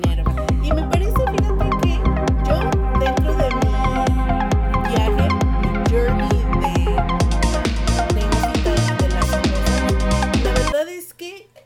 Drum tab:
HH |----------------|----------------|----------------|----------------|
SD |----------------|----------------|----------------|----------------|
BD |o---o---o---o---|o---o---o---o---|o---o---o---o---|o---o---o---o---|

HH |xxoxxxoxxxoxxxox|xxoxxxoxxxoxxxox|
SD |----o-----o-o---|----o-------o---|
BD |o---o---o---o---|o---o---o---o---|